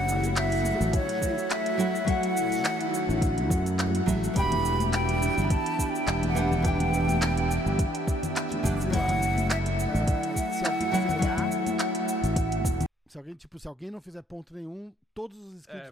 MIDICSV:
0, 0, Header, 1, 6, 480
1, 0, Start_track
1, 0, Tempo, 571429
1, 1744, Time_signature, 4, 2, 24, 8
1, 10804, End_track
2, 0, Start_track
2, 0, Title_t, "Flute"
2, 0, Program_c, 0, 73
2, 0, Note_on_c, 0, 78, 127
2, 320, Note_on_c, 0, 76, 107
2, 333, Note_off_c, 0, 78, 0
2, 792, Note_off_c, 0, 76, 0
2, 795, Note_on_c, 0, 73, 104
2, 1275, Note_on_c, 0, 76, 104
2, 1287, Note_off_c, 0, 73, 0
2, 1755, Note_on_c, 0, 78, 110
2, 1768, Note_off_c, 0, 76, 0
2, 2709, Note_off_c, 0, 78, 0
2, 3671, Note_on_c, 0, 83, 125
2, 4114, Note_off_c, 0, 83, 0
2, 4153, Note_on_c, 0, 79, 101
2, 4574, Note_on_c, 0, 83, 77
2, 4586, Note_off_c, 0, 79, 0
2, 4632, Note_on_c, 0, 81, 111
2, 4645, Note_off_c, 0, 83, 0
2, 4892, Note_off_c, 0, 81, 0
2, 4892, Note_on_c, 0, 81, 67
2, 4953, Note_on_c, 0, 79, 89
2, 4965, Note_off_c, 0, 81, 0
2, 5268, Note_off_c, 0, 79, 0
2, 5278, Note_on_c, 0, 78, 85
2, 5597, Note_on_c, 0, 79, 96
2, 5610, Note_off_c, 0, 78, 0
2, 6550, Note_off_c, 0, 79, 0
2, 7511, Note_on_c, 0, 78, 127
2, 7954, Note_off_c, 0, 78, 0
2, 7992, Note_on_c, 0, 76, 105
2, 8045, Note_off_c, 0, 76, 0
2, 8231, Note_on_c, 0, 78, 105
2, 10804, Note_off_c, 0, 78, 0
2, 10804, End_track
3, 0, Start_track
3, 0, Title_t, "Nylon-string guitar"
3, 0, Program_c, 1, 24
3, 0, Note_on_c, 1, 54, 83
3, 0, Note_on_c, 1, 64, 74
3, 0, Note_on_c, 1, 69, 78
3, 0, Note_on_c, 1, 78, 88
3, 1468, Note_off_c, 1, 54, 0
3, 1476, Note_off_c, 1, 64, 0
3, 1483, Note_off_c, 1, 69, 0
3, 1491, Note_off_c, 1, 78, 0
3, 1492, Note_on_c, 1, 54, 75
3, 1499, Note_on_c, 1, 64, 71
3, 1507, Note_on_c, 1, 69, 69
3, 1514, Note_on_c, 1, 78, 84
3, 1627, Note_off_c, 1, 54, 0
3, 1631, Note_off_c, 1, 64, 0
3, 1635, Note_off_c, 1, 69, 0
3, 1638, Note_off_c, 1, 78, 0
3, 1719, Note_on_c, 1, 54, 76
3, 1735, Note_on_c, 1, 64, 73
3, 1749, Note_on_c, 1, 69, 72
3, 1765, Note_on_c, 1, 78, 89
3, 3385, Note_off_c, 1, 54, 0
3, 3393, Note_off_c, 1, 64, 0
3, 3400, Note_off_c, 1, 69, 0
3, 3408, Note_off_c, 1, 78, 0
3, 3411, Note_on_c, 1, 54, 74
3, 3421, Note_on_c, 1, 64, 71
3, 3427, Note_on_c, 1, 69, 67
3, 3434, Note_on_c, 1, 76, 81
3, 3632, Note_off_c, 1, 54, 0
3, 3636, Note_off_c, 1, 64, 0
3, 3639, Note_off_c, 1, 69, 0
3, 3642, Note_on_c, 1, 52, 82
3, 3643, Note_off_c, 1, 76, 0
3, 3657, Note_on_c, 1, 62, 71
3, 3671, Note_on_c, 1, 67, 74
3, 3688, Note_on_c, 1, 79, 87
3, 5307, Note_off_c, 1, 52, 0
3, 5314, Note_off_c, 1, 62, 0
3, 5321, Note_off_c, 1, 67, 0
3, 5330, Note_off_c, 1, 79, 0
3, 5333, Note_on_c, 1, 52, 72
3, 5340, Note_on_c, 1, 62, 66
3, 5348, Note_on_c, 1, 67, 68
3, 5355, Note_on_c, 1, 78, 85
3, 5468, Note_off_c, 1, 52, 0
3, 5472, Note_off_c, 1, 62, 0
3, 5476, Note_off_c, 1, 67, 0
3, 5479, Note_off_c, 1, 78, 0
3, 5564, Note_on_c, 1, 52, 78
3, 5579, Note_on_c, 1, 62, 75
3, 5595, Note_on_c, 1, 67, 77
3, 5608, Note_on_c, 1, 79, 92
3, 7228, Note_off_c, 1, 52, 0
3, 7235, Note_off_c, 1, 62, 0
3, 7243, Note_off_c, 1, 67, 0
3, 7249, Note_on_c, 1, 52, 71
3, 7250, Note_off_c, 1, 79, 0
3, 7256, Note_on_c, 1, 62, 72
3, 7265, Note_on_c, 1, 67, 67
3, 7271, Note_on_c, 1, 78, 77
3, 7386, Note_off_c, 1, 52, 0
3, 7389, Note_off_c, 1, 62, 0
3, 7394, Note_off_c, 1, 67, 0
3, 7397, Note_off_c, 1, 78, 0
3, 7477, Note_on_c, 1, 54, 82
3, 7495, Note_on_c, 1, 64, 77
3, 7509, Note_on_c, 1, 69, 74
3, 7523, Note_on_c, 1, 78, 85
3, 9144, Note_off_c, 1, 54, 0
3, 9153, Note_off_c, 1, 64, 0
3, 9160, Note_off_c, 1, 69, 0
3, 9168, Note_off_c, 1, 78, 0
3, 9170, Note_on_c, 1, 54, 77
3, 9178, Note_on_c, 1, 64, 70
3, 9184, Note_on_c, 1, 69, 70
3, 9193, Note_on_c, 1, 78, 83
3, 9307, Note_off_c, 1, 54, 0
3, 9311, Note_off_c, 1, 64, 0
3, 9313, Note_off_c, 1, 69, 0
3, 9318, Note_off_c, 1, 78, 0
3, 9398, Note_on_c, 1, 54, 85
3, 9413, Note_on_c, 1, 64, 77
3, 9429, Note_on_c, 1, 69, 76
3, 9444, Note_on_c, 1, 78, 95
3, 10804, Note_off_c, 1, 54, 0
3, 10804, Note_off_c, 1, 64, 0
3, 10804, Note_off_c, 1, 69, 0
3, 10804, Note_off_c, 1, 78, 0
3, 10804, End_track
4, 0, Start_track
4, 0, Title_t, "Analog synth pad"
4, 0, Program_c, 2, 89
4, 0, Note_on_c, 2, 57, 76
4, 0, Note_on_c, 2, 64, 77
4, 0, Note_on_c, 2, 66, 86
4, 3628, Note_off_c, 2, 64, 0
4, 3630, Note_off_c, 2, 66, 0
4, 3631, Note_off_c, 2, 57, 0
4, 3659, Note_on_c, 2, 62, 77
4, 3660, Note_on_c, 2, 52, 84
4, 3660, Note_on_c, 2, 67, 95
4, 3660, Note_on_c, 2, 76, 73
4, 3661, Note_on_c, 2, 59, 79
4, 7468, Note_off_c, 2, 52, 0
4, 7468, Note_off_c, 2, 59, 0
4, 7468, Note_off_c, 2, 62, 0
4, 7468, Note_off_c, 2, 67, 0
4, 7504, Note_on_c, 2, 57, 86
4, 7505, Note_on_c, 2, 64, 75
4, 10804, Note_off_c, 2, 57, 0
4, 10804, Note_off_c, 2, 64, 0
4, 10804, Note_off_c, 2, 76, 0
4, 10804, End_track
5, 0, Start_track
5, 0, Title_t, "Fretless electric bass"
5, 0, Program_c, 3, 35
5, 0, Note_on_c, 3, 30, 88
5, 597, Note_off_c, 3, 30, 0
5, 674, Note_on_c, 3, 33, 80
5, 818, Note_off_c, 3, 33, 0
5, 2594, Note_on_c, 3, 33, 82
5, 2942, Note_off_c, 3, 33, 0
5, 2942, Note_on_c, 3, 42, 84
5, 3360, Note_off_c, 3, 42, 0
5, 3422, Note_on_c, 3, 33, 98
5, 3584, Note_off_c, 3, 33, 0
5, 3662, Note_on_c, 3, 28, 93
5, 4437, Note_off_c, 3, 28, 0
5, 4515, Note_on_c, 3, 31, 77
5, 4658, Note_off_c, 3, 31, 0
5, 5103, Note_on_c, 3, 28, 95
5, 6358, Note_off_c, 3, 28, 0
5, 6434, Note_on_c, 3, 31, 79
5, 6578, Note_off_c, 3, 31, 0
5, 7263, Note_on_c, 3, 30, 86
5, 8278, Note_off_c, 3, 30, 0
5, 8352, Note_on_c, 3, 33, 78
5, 8497, Note_off_c, 3, 33, 0
5, 10276, Note_on_c, 3, 33, 84
5, 10623, Note_off_c, 3, 33, 0
5, 10623, Note_on_c, 3, 28, 89
5, 10804, Note_off_c, 3, 28, 0
5, 10804, End_track
6, 0, Start_track
6, 0, Title_t, "Drums"
6, 71, Note_on_c, 9, 82, 79
6, 155, Note_off_c, 9, 82, 0
6, 197, Note_on_c, 9, 42, 30
6, 202, Note_on_c, 9, 82, 44
6, 281, Note_off_c, 9, 42, 0
6, 286, Note_off_c, 9, 82, 0
6, 306, Note_on_c, 9, 39, 112
6, 306, Note_on_c, 9, 42, 66
6, 311, Note_on_c, 9, 82, 36
6, 390, Note_off_c, 9, 39, 0
6, 390, Note_off_c, 9, 42, 0
6, 395, Note_off_c, 9, 82, 0
6, 437, Note_on_c, 9, 42, 42
6, 521, Note_off_c, 9, 42, 0
6, 549, Note_on_c, 9, 82, 79
6, 633, Note_off_c, 9, 82, 0
6, 681, Note_on_c, 9, 82, 45
6, 765, Note_off_c, 9, 82, 0
6, 783, Note_on_c, 9, 36, 125
6, 784, Note_on_c, 9, 42, 60
6, 789, Note_on_c, 9, 82, 34
6, 867, Note_off_c, 9, 36, 0
6, 868, Note_off_c, 9, 42, 0
6, 873, Note_off_c, 9, 82, 0
6, 917, Note_on_c, 9, 42, 44
6, 1001, Note_off_c, 9, 42, 0
6, 1023, Note_on_c, 9, 36, 66
6, 1029, Note_on_c, 9, 82, 79
6, 1107, Note_off_c, 9, 36, 0
6, 1113, Note_off_c, 9, 82, 0
6, 1161, Note_on_c, 9, 82, 45
6, 1245, Note_off_c, 9, 82, 0
6, 1264, Note_on_c, 9, 39, 95
6, 1264, Note_on_c, 9, 42, 58
6, 1269, Note_on_c, 9, 82, 33
6, 1348, Note_off_c, 9, 39, 0
6, 1348, Note_off_c, 9, 42, 0
6, 1353, Note_off_c, 9, 82, 0
6, 1396, Note_on_c, 9, 42, 47
6, 1480, Note_off_c, 9, 42, 0
6, 1508, Note_on_c, 9, 82, 79
6, 1592, Note_off_c, 9, 82, 0
6, 1640, Note_on_c, 9, 82, 47
6, 1724, Note_off_c, 9, 82, 0
6, 1743, Note_on_c, 9, 36, 111
6, 1744, Note_on_c, 9, 42, 58
6, 1749, Note_on_c, 9, 82, 30
6, 1827, Note_off_c, 9, 36, 0
6, 1828, Note_off_c, 9, 42, 0
6, 1833, Note_off_c, 9, 82, 0
6, 1875, Note_on_c, 9, 42, 43
6, 1959, Note_off_c, 9, 42, 0
6, 1990, Note_on_c, 9, 82, 82
6, 2074, Note_off_c, 9, 82, 0
6, 2116, Note_on_c, 9, 42, 28
6, 2122, Note_on_c, 9, 82, 44
6, 2200, Note_off_c, 9, 42, 0
6, 2206, Note_off_c, 9, 82, 0
6, 2224, Note_on_c, 9, 39, 105
6, 2224, Note_on_c, 9, 42, 67
6, 2229, Note_on_c, 9, 82, 36
6, 2308, Note_off_c, 9, 39, 0
6, 2308, Note_off_c, 9, 42, 0
6, 2313, Note_off_c, 9, 82, 0
6, 2357, Note_on_c, 9, 42, 43
6, 2441, Note_off_c, 9, 42, 0
6, 2470, Note_on_c, 9, 82, 78
6, 2554, Note_off_c, 9, 82, 0
6, 2603, Note_on_c, 9, 82, 44
6, 2687, Note_off_c, 9, 82, 0
6, 2703, Note_on_c, 9, 36, 113
6, 2706, Note_on_c, 9, 42, 62
6, 2711, Note_on_c, 9, 82, 34
6, 2787, Note_off_c, 9, 36, 0
6, 2790, Note_off_c, 9, 42, 0
6, 2795, Note_off_c, 9, 82, 0
6, 2837, Note_on_c, 9, 42, 43
6, 2921, Note_off_c, 9, 42, 0
6, 2943, Note_on_c, 9, 36, 103
6, 2950, Note_on_c, 9, 82, 78
6, 3027, Note_off_c, 9, 36, 0
6, 3034, Note_off_c, 9, 82, 0
6, 3077, Note_on_c, 9, 42, 30
6, 3082, Note_on_c, 9, 82, 44
6, 3161, Note_off_c, 9, 42, 0
6, 3166, Note_off_c, 9, 82, 0
6, 3184, Note_on_c, 9, 39, 99
6, 3184, Note_on_c, 9, 42, 61
6, 3189, Note_on_c, 9, 82, 34
6, 3268, Note_off_c, 9, 39, 0
6, 3268, Note_off_c, 9, 42, 0
6, 3273, Note_off_c, 9, 82, 0
6, 3316, Note_on_c, 9, 42, 45
6, 3400, Note_off_c, 9, 42, 0
6, 3423, Note_on_c, 9, 36, 69
6, 3428, Note_on_c, 9, 82, 82
6, 3507, Note_off_c, 9, 36, 0
6, 3512, Note_off_c, 9, 82, 0
6, 3560, Note_on_c, 9, 82, 43
6, 3644, Note_off_c, 9, 82, 0
6, 3662, Note_on_c, 9, 42, 63
6, 3663, Note_on_c, 9, 36, 98
6, 3667, Note_on_c, 9, 82, 32
6, 3746, Note_off_c, 9, 42, 0
6, 3747, Note_off_c, 9, 36, 0
6, 3751, Note_off_c, 9, 82, 0
6, 3794, Note_on_c, 9, 64, 72
6, 3796, Note_on_c, 9, 42, 42
6, 3796, Note_on_c, 9, 63, 59
6, 3878, Note_off_c, 9, 64, 0
6, 3880, Note_off_c, 9, 42, 0
6, 3880, Note_off_c, 9, 63, 0
6, 3907, Note_on_c, 9, 82, 77
6, 3991, Note_off_c, 9, 82, 0
6, 4034, Note_on_c, 9, 42, 29
6, 4034, Note_on_c, 9, 63, 86
6, 4039, Note_on_c, 9, 82, 44
6, 4118, Note_off_c, 9, 42, 0
6, 4118, Note_off_c, 9, 63, 0
6, 4123, Note_off_c, 9, 82, 0
6, 4142, Note_on_c, 9, 39, 99
6, 4142, Note_on_c, 9, 42, 68
6, 4147, Note_on_c, 9, 82, 34
6, 4226, Note_off_c, 9, 39, 0
6, 4226, Note_off_c, 9, 42, 0
6, 4231, Note_off_c, 9, 82, 0
6, 4274, Note_on_c, 9, 42, 40
6, 4358, Note_off_c, 9, 42, 0
6, 4387, Note_on_c, 9, 82, 81
6, 4471, Note_off_c, 9, 82, 0
6, 4519, Note_on_c, 9, 82, 43
6, 4603, Note_off_c, 9, 82, 0
6, 4623, Note_on_c, 9, 36, 117
6, 4623, Note_on_c, 9, 42, 59
6, 4628, Note_on_c, 9, 82, 32
6, 4707, Note_off_c, 9, 36, 0
6, 4707, Note_off_c, 9, 42, 0
6, 4712, Note_off_c, 9, 82, 0
6, 4756, Note_on_c, 9, 42, 42
6, 4840, Note_off_c, 9, 42, 0
6, 4863, Note_on_c, 9, 36, 61
6, 4869, Note_on_c, 9, 82, 79
6, 4947, Note_off_c, 9, 36, 0
6, 4953, Note_off_c, 9, 82, 0
6, 5000, Note_on_c, 9, 82, 43
6, 5084, Note_off_c, 9, 82, 0
6, 5103, Note_on_c, 9, 39, 92
6, 5103, Note_on_c, 9, 42, 57
6, 5108, Note_on_c, 9, 82, 33
6, 5187, Note_off_c, 9, 39, 0
6, 5187, Note_off_c, 9, 42, 0
6, 5192, Note_off_c, 9, 82, 0
6, 5233, Note_on_c, 9, 42, 43
6, 5235, Note_on_c, 9, 63, 64
6, 5317, Note_off_c, 9, 42, 0
6, 5319, Note_off_c, 9, 63, 0
6, 5346, Note_on_c, 9, 63, 72
6, 5347, Note_on_c, 9, 82, 74
6, 5430, Note_off_c, 9, 63, 0
6, 5431, Note_off_c, 9, 82, 0
6, 5475, Note_on_c, 9, 64, 79
6, 5480, Note_on_c, 9, 82, 42
6, 5559, Note_off_c, 9, 64, 0
6, 5564, Note_off_c, 9, 82, 0
6, 5583, Note_on_c, 9, 36, 106
6, 5583, Note_on_c, 9, 42, 62
6, 5588, Note_on_c, 9, 82, 28
6, 5667, Note_off_c, 9, 36, 0
6, 5667, Note_off_c, 9, 42, 0
6, 5672, Note_off_c, 9, 82, 0
6, 5714, Note_on_c, 9, 42, 44
6, 5714, Note_on_c, 9, 64, 68
6, 5720, Note_on_c, 9, 63, 61
6, 5798, Note_off_c, 9, 42, 0
6, 5798, Note_off_c, 9, 64, 0
6, 5804, Note_off_c, 9, 63, 0
6, 5827, Note_on_c, 9, 82, 68
6, 5911, Note_off_c, 9, 82, 0
6, 5950, Note_on_c, 9, 63, 83
6, 5956, Note_on_c, 9, 42, 29
6, 5961, Note_on_c, 9, 82, 44
6, 6034, Note_off_c, 9, 63, 0
6, 6040, Note_off_c, 9, 42, 0
6, 6045, Note_off_c, 9, 82, 0
6, 6064, Note_on_c, 9, 39, 92
6, 6064, Note_on_c, 9, 42, 71
6, 6069, Note_on_c, 9, 82, 35
6, 6148, Note_off_c, 9, 39, 0
6, 6148, Note_off_c, 9, 42, 0
6, 6153, Note_off_c, 9, 82, 0
6, 6195, Note_on_c, 9, 42, 43
6, 6279, Note_off_c, 9, 42, 0
6, 6308, Note_on_c, 9, 82, 77
6, 6392, Note_off_c, 9, 82, 0
6, 6440, Note_on_c, 9, 82, 42
6, 6524, Note_off_c, 9, 82, 0
6, 6542, Note_on_c, 9, 36, 112
6, 6544, Note_on_c, 9, 42, 63
6, 6549, Note_on_c, 9, 82, 32
6, 6626, Note_off_c, 9, 36, 0
6, 6628, Note_off_c, 9, 42, 0
6, 6633, Note_off_c, 9, 82, 0
6, 6676, Note_on_c, 9, 42, 45
6, 6760, Note_off_c, 9, 42, 0
6, 6783, Note_on_c, 9, 36, 101
6, 6788, Note_on_c, 9, 82, 73
6, 6867, Note_off_c, 9, 36, 0
6, 6872, Note_off_c, 9, 82, 0
6, 6915, Note_on_c, 9, 42, 30
6, 6915, Note_on_c, 9, 64, 80
6, 6920, Note_on_c, 9, 82, 43
6, 6999, Note_off_c, 9, 42, 0
6, 6999, Note_off_c, 9, 64, 0
6, 7004, Note_off_c, 9, 82, 0
6, 7024, Note_on_c, 9, 39, 90
6, 7024, Note_on_c, 9, 42, 59
6, 7030, Note_on_c, 9, 82, 30
6, 7108, Note_off_c, 9, 39, 0
6, 7108, Note_off_c, 9, 42, 0
6, 7114, Note_off_c, 9, 82, 0
6, 7152, Note_on_c, 9, 63, 60
6, 7155, Note_on_c, 9, 42, 47
6, 7236, Note_off_c, 9, 63, 0
6, 7239, Note_off_c, 9, 42, 0
6, 7257, Note_on_c, 9, 64, 80
6, 7260, Note_on_c, 9, 63, 69
6, 7263, Note_on_c, 9, 36, 59
6, 7269, Note_on_c, 9, 82, 78
6, 7341, Note_off_c, 9, 64, 0
6, 7344, Note_off_c, 9, 63, 0
6, 7347, Note_off_c, 9, 36, 0
6, 7353, Note_off_c, 9, 82, 0
6, 7401, Note_on_c, 9, 82, 41
6, 7485, Note_off_c, 9, 82, 0
6, 7503, Note_on_c, 9, 36, 97
6, 7505, Note_on_c, 9, 42, 66
6, 7510, Note_on_c, 9, 82, 31
6, 7587, Note_off_c, 9, 36, 0
6, 7589, Note_off_c, 9, 42, 0
6, 7594, Note_off_c, 9, 82, 0
6, 7631, Note_on_c, 9, 64, 80
6, 7635, Note_on_c, 9, 63, 61
6, 7636, Note_on_c, 9, 42, 44
6, 7715, Note_off_c, 9, 64, 0
6, 7719, Note_off_c, 9, 63, 0
6, 7720, Note_off_c, 9, 42, 0
6, 7749, Note_on_c, 9, 82, 70
6, 7833, Note_off_c, 9, 82, 0
6, 7868, Note_on_c, 9, 63, 81
6, 7877, Note_on_c, 9, 42, 30
6, 7882, Note_on_c, 9, 82, 45
6, 7952, Note_off_c, 9, 63, 0
6, 7961, Note_off_c, 9, 42, 0
6, 7966, Note_off_c, 9, 82, 0
6, 7983, Note_on_c, 9, 39, 99
6, 7983, Note_on_c, 9, 42, 68
6, 7988, Note_on_c, 9, 82, 34
6, 8067, Note_off_c, 9, 39, 0
6, 8067, Note_off_c, 9, 42, 0
6, 8072, Note_off_c, 9, 82, 0
6, 8115, Note_on_c, 9, 42, 49
6, 8199, Note_off_c, 9, 42, 0
6, 8227, Note_on_c, 9, 82, 76
6, 8311, Note_off_c, 9, 82, 0
6, 8361, Note_on_c, 9, 82, 39
6, 8445, Note_off_c, 9, 82, 0
6, 8463, Note_on_c, 9, 36, 116
6, 8463, Note_on_c, 9, 42, 65
6, 8468, Note_on_c, 9, 82, 31
6, 8547, Note_off_c, 9, 36, 0
6, 8547, Note_off_c, 9, 42, 0
6, 8552, Note_off_c, 9, 82, 0
6, 8596, Note_on_c, 9, 42, 43
6, 8680, Note_off_c, 9, 42, 0
6, 8703, Note_on_c, 9, 36, 55
6, 8709, Note_on_c, 9, 82, 74
6, 8787, Note_off_c, 9, 36, 0
6, 8793, Note_off_c, 9, 82, 0
6, 8842, Note_on_c, 9, 82, 41
6, 8926, Note_off_c, 9, 82, 0
6, 8945, Note_on_c, 9, 39, 98
6, 8945, Note_on_c, 9, 42, 70
6, 8950, Note_on_c, 9, 82, 31
6, 9029, Note_off_c, 9, 39, 0
6, 9029, Note_off_c, 9, 42, 0
6, 9034, Note_off_c, 9, 82, 0
6, 9075, Note_on_c, 9, 63, 70
6, 9077, Note_on_c, 9, 42, 46
6, 9159, Note_off_c, 9, 63, 0
6, 9161, Note_off_c, 9, 42, 0
6, 9185, Note_on_c, 9, 63, 66
6, 9191, Note_on_c, 9, 82, 78
6, 9269, Note_off_c, 9, 63, 0
6, 9275, Note_off_c, 9, 82, 0
6, 9315, Note_on_c, 9, 64, 77
6, 9323, Note_on_c, 9, 82, 41
6, 9399, Note_off_c, 9, 64, 0
6, 9407, Note_off_c, 9, 82, 0
6, 9424, Note_on_c, 9, 36, 105
6, 9427, Note_on_c, 9, 42, 65
6, 9432, Note_on_c, 9, 82, 33
6, 9508, Note_off_c, 9, 36, 0
6, 9511, Note_off_c, 9, 42, 0
6, 9516, Note_off_c, 9, 82, 0
6, 9556, Note_on_c, 9, 63, 64
6, 9556, Note_on_c, 9, 64, 82
6, 9559, Note_on_c, 9, 42, 46
6, 9640, Note_off_c, 9, 63, 0
6, 9640, Note_off_c, 9, 64, 0
6, 9643, Note_off_c, 9, 42, 0
6, 9673, Note_on_c, 9, 82, 70
6, 9757, Note_off_c, 9, 82, 0
6, 9798, Note_on_c, 9, 42, 34
6, 9799, Note_on_c, 9, 63, 74
6, 9804, Note_on_c, 9, 82, 46
6, 9882, Note_off_c, 9, 42, 0
6, 9883, Note_off_c, 9, 63, 0
6, 9888, Note_off_c, 9, 82, 0
6, 9907, Note_on_c, 9, 39, 102
6, 9907, Note_on_c, 9, 42, 70
6, 9912, Note_on_c, 9, 82, 35
6, 9991, Note_off_c, 9, 39, 0
6, 9991, Note_off_c, 9, 42, 0
6, 9996, Note_off_c, 9, 82, 0
6, 10037, Note_on_c, 9, 42, 47
6, 10121, Note_off_c, 9, 42, 0
6, 10151, Note_on_c, 9, 82, 77
6, 10235, Note_off_c, 9, 82, 0
6, 10278, Note_on_c, 9, 42, 31
6, 10283, Note_on_c, 9, 82, 41
6, 10362, Note_off_c, 9, 42, 0
6, 10367, Note_off_c, 9, 82, 0
6, 10384, Note_on_c, 9, 36, 114
6, 10386, Note_on_c, 9, 42, 68
6, 10391, Note_on_c, 9, 82, 33
6, 10468, Note_off_c, 9, 36, 0
6, 10470, Note_off_c, 9, 42, 0
6, 10475, Note_off_c, 9, 82, 0
6, 10518, Note_on_c, 9, 42, 44
6, 10602, Note_off_c, 9, 42, 0
6, 10624, Note_on_c, 9, 36, 99
6, 10630, Note_on_c, 9, 82, 78
6, 10708, Note_off_c, 9, 36, 0
6, 10714, Note_off_c, 9, 82, 0
6, 10757, Note_on_c, 9, 42, 31
6, 10757, Note_on_c, 9, 64, 88
6, 10762, Note_on_c, 9, 82, 43
6, 10804, Note_off_c, 9, 42, 0
6, 10804, Note_off_c, 9, 64, 0
6, 10804, Note_off_c, 9, 82, 0
6, 10804, End_track
0, 0, End_of_file